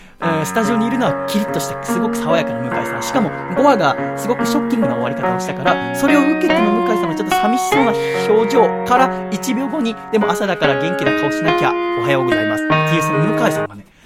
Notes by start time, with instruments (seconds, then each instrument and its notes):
0.22 upright piano F#2
0.65 upright piano C#3
1.06 upright piano C#4
1.48 upright piano C#3
1.88 upright piano A#3
2.29 upright piano C#4
2.71 upright piano C#2
3.14 upright piano C#3
3.56 upright piano C#4
3.98 upright piano C#3
4.39 upright piano A#3
4.82 upright piano C#4
5.23 upright piano F#3
5.65 upright piano F#3, clean electric guitar C#4
6.07 upright piano F#3, clean electric guitar D#4
6.49 upright piano F#3, clean electric guitar F4
7.11 clean electric guitar D#4
7.32 clean electric guitar F#4
7.72 upright piano C#3, clean electric guitar A#4
8.14 upright piano F#3
8.55 upright piano F#3
8.96 upright piano F#3
10.21 upright piano G#3
10.63 upright piano G#3, clean electric guitar C#4
11.03 upright piano G#3, clean electric guitar D#4
11.45 upright piano G#3, clean electric guitar F4
12.32 clean electric guitar D#4
12.70 upright piano D#3, clean electric guitar D#4
13.13 upright piano G#3
13.56 upright piano G#3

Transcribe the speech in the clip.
えースタジオにいるのはキリッとしたすごく爽やかな向井さん。しかも5話がすごくショッキングな終わり方をしたから、それを受けての向井さんのちょっと寂しそうな 表情から1秒後に、でも朝だから元気な顔しなきゃ、おはようございますっていうその向井さんがね、